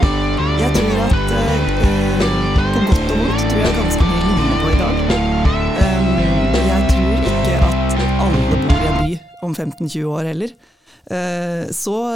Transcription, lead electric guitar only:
0.03 D5
0.39 D5
0.94 C5
1.13 B4
2.22 D5
2.58 C5
3.28 D5
4.01 D5
5.10 F5
5.46 E5
8.69 F5

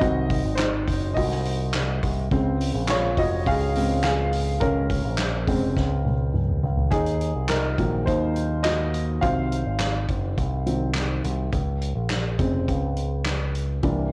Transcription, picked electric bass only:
0.02 C2
0.45 G#1
0.87 F#1
1.17 C2
2.03 C2
2.31 C#2
2.74 A#1
3.17 F1
3.47 C#2
4.61 C#2
5.04 A#1
5.48 F1
5.77 C#2
6.63 C#2
6.91 D#2
7.35 C2
7.78 A#1
8.07 D#2
9.22 C2
9.66 G#1
10.09 F#1
10.38 C2
11.24 C2
11.53 C#2
11.96 A#1
12.39 F1
12.68 C#2
13.83 C2

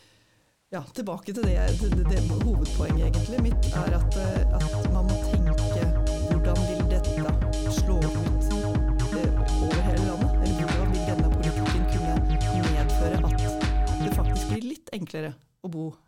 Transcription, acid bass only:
1.43 G#2
1.68 G#2
1.81 G#1
1.92 G#2
2.05 D#3
2.16 G#2
2.29 G#2
2.54 G#2
2.65 G#1
2.78 G#2
2.90 D#3
3.03 G#2
3.14 G#2
3.38 G#2
3.51 G#1
3.63 G#2
3.76 D#3
3.87 G#2
4.00 G#2
4.24 G#2
4.36 G#1
4.49 G#2
4.60 D#3
4.73 G#2
4.85 G#2
5.09 G#2
5.22 G#1
5.34 G#2
5.46 D#3
5.58 G#2
5.71 G#2
5.95 G#2
6.07 G#1
6.20 G#2
6.31 D#3
6.44 G#2
6.55 G#2
6.80 G#2
6.93 G#1
7.04 G#2
7.17 D#3
7.29 G#2
7.41 G#2
7.66 G#2
7.77 G#1
7.90 G#2
8.02 D#3
8.15 G#2
8.26 G#2
8.51 G#3
8.63 G#2
8.75 B2
8.88 B2
8.99 B2
9.12 G#3
9.37 G#2
9.48 G#1
9.61 G#2
9.72 D#3
9.85 G#2
9.97 G#2
10.21 G#2
10.34 G#1
10.46 G#2
10.59 D#3
10.70 G#2
10.83 G#2
11.07 G#2
11.19 G#1
11.32 G#2
11.43 D#3
11.56 G#2
11.68 G#2
11.92 G#2
12.05 G#1
12.16 G#2
12.29 D#3
12.41 G#2
12.54 G#2
12.78 G#2
12.90 G#1
13.03 G#2
13.14 D#3
13.27 G#2
13.38 G#2
13.63 G#2
13.76 G#1
13.87 G#2
14.00 D#3
14.12 G#2
14.25 G#2
14.49 G#2

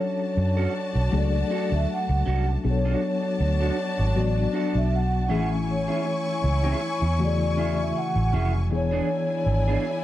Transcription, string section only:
Already playing: D4 F#4 A5
2.65 D4 F#4 A5
5.29 E4 G#5 C#6
8.72 D4 E4 G#5

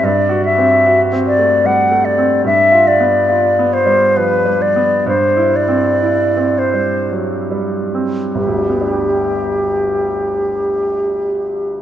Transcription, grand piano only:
0.03 G2
0.29 F#4
0.58 C4
0.86 F#4
1.12 C4
1.39 A3
1.64 G3
1.91 A3
2.18 C4
2.44 G2
2.72 F4
3.00 B3
3.29 F4
3.59 B3
3.86 G3
4.17 F3
4.45 G3
4.76 B3
5.06 G2
5.37 E4
5.68 C4
6.02 E4
6.37 C4
6.74 G3
7.11 F#3
7.51 G3
7.94 C4
8.35 G1
8.47 D2
8.58 G3
8.69 B3
8.81 D4
8.91 G4

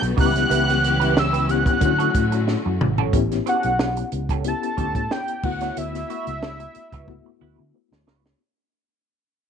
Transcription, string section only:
Already playing: D3 G3 A3 B3 F#4
0.18 E3 C#4 G4
1.82 D3 F#3 A3 F#4

